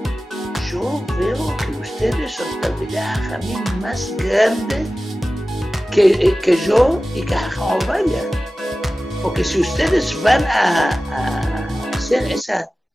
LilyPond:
<<
  \new Staff \with { instrumentName = "Violin section" } { \time 4/4 \key gis \minor \tempo 4 = 116 <gis' fis''>1~ | <gis' fis''>1~ | <gis' fis''>1 | <b' cis'''>1~ |
<b' cis'''>1~ | <b' cis'''>1 | }
  \new Staff \with { instrumentName = "Clean electric guitar" } { \time 4/4 \key gis \minor << { r1 | r1 | r2 r8 gis''8 dis''4 | r1 |
r2 r8 gis''8 dis''4 | r1 | } \\ { <fis' gis' b'>16 r16 <fis' gis' b'>8. r8. <fis' gis' cis''>8 r16 <fis' gis' b'>16 r4 | <fis' gis' b'>16 r16 <fis' gis' b'>8. r8. <fis' gis' b'>8 r16 <fis' gis' b'>16 r4 | <fis' gis' b'>16 r16 <fis' gis' ais'>8. r8. <fis' gis' b'>8 r16 <fis' gis' b'>16 r4 | <e' b' cis''>16 r16 <e' b' e''>8. r8. <e' b' cis''>8 r16 <e' b' cis''>16 r4 |
<e' b' cis''>16 r16 <e' b' cis''>8. r8. <e' b' cis''>8 r16 <e' b' cis''>16 r4 | <e' b' cis''>16 r16 <e' b' cis''>8. r8. <e' b' cis''>8 r16 <e' b' cis''>16 r4 | } >> }
  \new Staff \with { instrumentName = "Analog polysynth" } { \time 4/4 \key gis \minor r8 <gis b dis' fis' ais''>8. <gis b dis' fis' ais''>8. <gis b gis'>16 r16 <gis b dis' fis' ais'>8. <gis b dis' fis' ais'>8 <gis b dis' fis' ais'>16 | r8 <gis b dis' fis' ais''>8. <gis b dis' fis' ais''>8. <gis b dis' fis' gis'>16 r16 <gis b dis' fis' ais''>8. <gis b dis' fis' ais'>8 <gis b dis' fis' ais'>16 | r8 <gis b dis' fis' ais''>8. <gis b dis' fis' ais''>8. <gis b dis' fis' gis'>16 r16 <gis b dis' fis' ais'>16 r8 <gis b dis' fis' ais'>16 r8 | r8 <gis cis' e' b'>8. <gis cis' e' b'>8. <gis cis' dis' e' ais'>16 r16 <gis cis' e' b' dis''>8. <gis cis' dis' e' b'>8 <gis cis' dis' e' b'>16 |
r8 <gis cis' e' b' dis''>8. <gis cis' e' b' dis''>8. <gis cis' dis' e' ais'>16 r16 <gis cis' e' b' dis''>8. <gis cis' dis' e' b'>8 <gis cis' dis' e' b'>16 | r8 <gis cis' e' b' dis''>8. <gis cis' e' b' dis''>8. <gis cis' dis' e' ais'>16 r16 <gis cis' e' b' dis''>8. <gis cis' dis' e' b'>8 <gis cis' dis' e' b'>16 | }
  \new Staff \with { instrumentName = "Picked electric bass" } { \clef bass \time 4/4 \key gis \minor r4 gis,,16 r16 gis,16 r16 gis,,4~ gis,,16 gis,16 r16 gis,,16 | r4 gis,,16 r16 gis,4 fis,,16 r8. fis,,16 r16 | r4 gis,,16 r16 gis,16 r16 gis,,4~ gis,,16 gis,16 r16 gis,,16 | r4 cis,16 r16 gis,,4 b,,16 r8. b,,16 r16 |
r4 cis,16 r16 gis,,16 r16 cis,4~ cis,16 gis,,16 r16 cis,16 | r4 cis,16 r16 gis,,4 b,,16 r8. b,,16 r16 | }
  \new DrumStaff \with { instrumentName = "Drums" } \drummode { \time 4/4 <hh bd>16 hh16 hho16 hh16 <hc hh bd>16 hh16 hho16 hh16 <hh bd>16 hh16 hho16 <hh bd>16 <hc hh bd>16 hh16 hho16 hh16 | <hh bd>16 hh16 hho16 hh16 <hc hh bd>16 hh16 hho16 hh16 <hh bd>16 hh16 hho16 hh16 <hc hh bd>16 hh16 hho16 hh16 | <hh bd>16 hh16 hho16 hh16 <hc hh bd>16 hh16 hho16 hh16 <hh bd>16 hh16 hho16 <hh bd>16 <hc hh bd>16 hh16 hho16 <hh ss>16 | <hh bd>16 hh16 hho16 hh16 <hc hh bd>16 hh16 hho16 hh16 <hh bd>16 hh16 hho16 hh16 <hc hh bd>16 hh16 hho16 hh16 |
<hh bd>16 hh16 hho16 hh16 <hc hh bd>16 hh16 hho16 hh16 <hh bd>16 hh16 hho16 <hh bd>16 <hc hh bd>16 hh16 hho16 hh16 | <hh bd>16 hh16 hho16 hh16 <hc hh bd>16 hh16 hho16 hh16 <hh bd>16 hh16 hho16 hh16 <hc hh bd>16 hh16 hho16 hh16 | }
>>